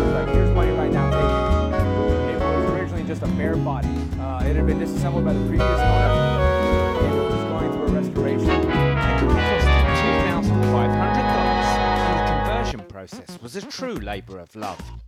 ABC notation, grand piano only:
X:1
M:4/4
L:1/8
Q:"Swing" 1/4=208
K:G#m
V:1 name="Grand piano"
z4 z [A,CEFG] z2 | z4 z [B,CDFG] z2 | z [=A,CD^EF] z4 z [G,CD=EG] | z6 z [=G,CDFB]- |
[=G,CDFB]2 z [G,CDFB]3 z2 | z4 z [G,B,DFA] z2 | [=A,CEFG] z3 [B,CDFG]3 z | [B,DEFG]2 [B,DEFG]2 z3 [B,=DEFG] |
z4 z [A,CD=GA] z2 | [G,,G,B,FB]8- | [G,,G,B,FB]8 |]